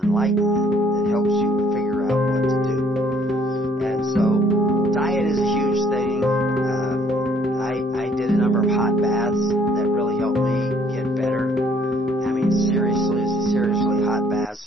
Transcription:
X:1
M:3/4
L:1/16
Q:1/4=87
K:Fm
V:1 name="Handpan"
A,2 A C A2 A, A C A2 C | c C G2 C c C G2 C G C | A,2 A C A2 A, A C A2 C | c C G2 C c C G2 C G C |
A,2 A C A2 A, A C A2 C | c C G2 C c C G2 C G C | A,2 A C A2 A, A C A2 C |]
V:2 name="Handpan" clef=bass
F,12 | C,12 | F,12 | C,12 |
F,12 | C,12 | F,12 |]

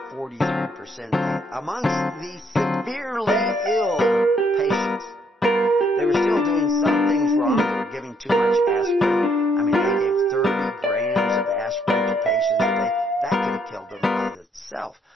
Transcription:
X:1
M:4/4
L:1/16
Q:"Swing 16ths" 1/4=84
K:Ddor
V:1 name="Clean electric guitar"
z16 | z2 f d f d ^A2 G2 z4 A2 | G F2 D3 D4 z4 ^A2 | G F2 D3 G4 z2 d4- |
d2 d2 e2 f8 z2 |]
V:2 name="Clean electric guitar"
z2 [D,^F,C^E]2 z2 [D,F,CE]2 z2 [D,F,CE]2 z2 [D,F,CE]2 | z2 [G,B,F^A]2 z2 [G,B,FA]2 z2 [G,B,FA]2 z2 [G,B,FA]2 | z2 [G,B,F^A]2 z2 [G,B,FA]2 z2 [G,B,FA]2 z2 [G,B,FA]2 | z2 [G,B,F^A]2 z2 [G,B,FA]2 z2 [G,B,FA]2 z2 [G,B,FA]2 |
z2 [G,B,F^A]2 z2 [G,B,FA]2 z2 [G,B,FA]2 z2 [G,B,FA]2 |]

